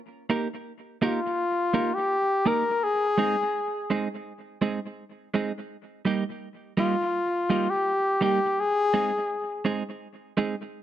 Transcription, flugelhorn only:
1.04 F4
1.94 G4
2.47 A#4
2.84 G#4
6.80 F4
7.70 G4
8.24 G4
8.60 G#4

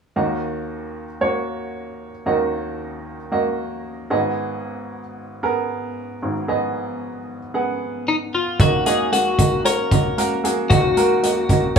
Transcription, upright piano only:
0.16 D#2 D#3 A#3 F#4 D#5
1.21 A#3 F#4 C#5
2.26 D#2 D#3 A#3 F#4 D#5
3.32 A#3 F#4 D#5
4.10 G#1 G#2 B3 G#4 D#5
5.43 B3 G#4 A#4
6.22 G#1 G#2
6.48 B3 G#4 D#5
7.54 B3 G#4 F#5
8.60 D#2 D#3 A#3 F#4 D#5
8.86 A#3 F#4 D#5
9.12 A#3 F#4 G#4
9.38 A#3 F#4 D#5
9.64 A#3 F#4 C#5
9.91 A#3 F#4 D#5
10.18 A#3 F#4 A#4
10.44 A#3 F#4 G#4
10.70 D#2 D#3 A#3 F#4 D#5
10.97 A#3 F#4 A#4
11.23 A#3 F#4 D#5
11.49 A#3 F#4 D#5

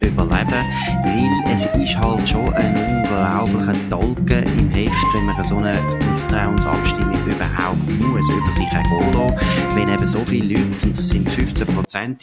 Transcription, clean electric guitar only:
0.03 D3
0.19 E3
0.30 F3
0.87 F3
1.04 E3
1.32 D3
1.74 E3
1.89 F3
2.02 G3
2.18 G3
2.30 D3
2.45 E3
2.57 F3
3.15 muted clean electric guitar stroke
3.32 E3
3.60 D3
4.01 E3
4.17 F3
4.31 F3
4.46 G3
4.58 D3
4.74 E3
4.87 F3
5.44 F3
5.60 E3
5.88 D3
6.30 E3
6.44 F3
6.73 G3
6.85 D3
7.02 E3
7.14 muted clean electric guitar stroke
7.71 F3
7.88 E3
8.15 D3
8.56 E3
8.72 F3
8.85 F3
9.01 G3
9.14 D3
9.29 E3
9.41 F3
9.98 F3
10.13 E3
10.41 D3
10.83 E3
10.98 F3
11.10 F3
11.26 G3
11.40 D3
11.56 E3
11.68 F3

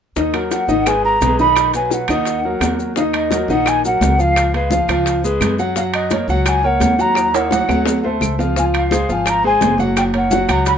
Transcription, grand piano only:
0.16 D#3 D#4 D#5
0.34 F#3 F#4 A#4
0.69 D#3 D#4 D#5
0.86 G#3 G#4 B4
1.22 G#3 G#4 B4
1.39 D#3 D#4 D#5
1.74 F#3 F#4 B4
2.10 D#3 D#4 D#5
2.45 F#3 F#4 A#4
2.62 F#3 F#4 A#4
2.97 D#3 D#4 D#5
3.32 F#3 F#4 A#4
3.50 D#3 D#4 D#5
3.85 F#3 F#4 A#4
4.19 F3 F4 F5
4.54 G#3 G#4 B4
4.72 F3 F4 F5
4.90 F3 F4 F5
5.24 G#3 G#4 B4
5.59 F#3 F#4 F#5
5.76 F#3 F#4 F#5
6.12 A#3 A#4 C#5
6.29 F#3 F#4 F#5
6.64 A#3 A#4 C#5
6.99 F#3 F#4 F#5
7.34 A#3 A#4 C#5
7.51 F#3 F#4 F#5
7.68 F#3 F#4 F#5
8.04 A3 A4 C5
8.39 F3 F4 F5
8.57 F3 F4 F5
8.92 G#3 G#4 C5
9.09 F3 F4 F5
9.44 G#3 G#4 C5
9.79 F#3 F#4 F#5
10.13 A#3 A#4 C#5
10.30 F#3 F#4 F#5
10.48 F#3 F#4 F#5

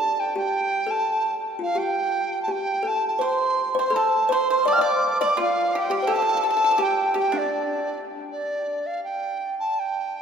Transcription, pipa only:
3.21 C5
3.79 C5
3.96 A4
4.32 C5
4.50 C5
4.68 D5
4.81 D5
5.21 D5
5.37 F4
5.75 G4
5.91 G4
6.07 A4
6.16 A4
6.22 A4
6.29 A4
6.37 A4
6.43 A4
6.50 A4
6.57 A4
6.64 A4
6.71 A4
6.78 G4
7.14 G4
7.32 D4

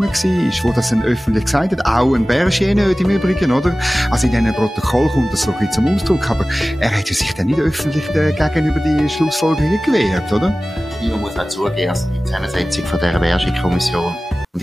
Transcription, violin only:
0.02 B5
0.11 A5
2.77 C#5
3.06 D5
3.65 F#5
4.23 G#5
4.82 A5
5.42 F#5
5.87 E5
7.52 C#5
7.81 D5
8.39 F#5
8.99 G#5
9.58 A5
10.17 F#5
10.62 E5
12.28 C#5
12.57 D5
13.15 F#5
13.74 G#5
14.32 A5

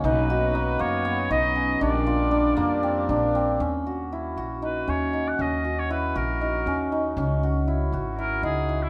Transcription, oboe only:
0.05 B4
0.81 C#5
1.32 D#5
1.83 D5
4.65 B4
4.90 C#5
5.28 F#5
5.41 D#5
5.79 C#5
5.92 B4
6.17 A#4
8.19 A#4
8.44 G#4
8.83 E4

